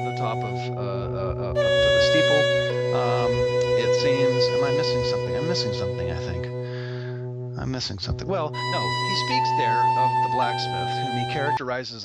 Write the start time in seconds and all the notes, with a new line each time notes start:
Already playing: B2 F#5
1.56 D5
1.62 C#5
2.70 B4
7.95 B2
8.55 B5
9.31 A5
10.41 G5
11.47 A5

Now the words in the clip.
the top of, uh, uh, uh, up to the steeple. Um, it seems. Am I missing something? I'm missing something. I think. I'm missing something. Well, no, he speaks there of the blacksmith, whom he characterizes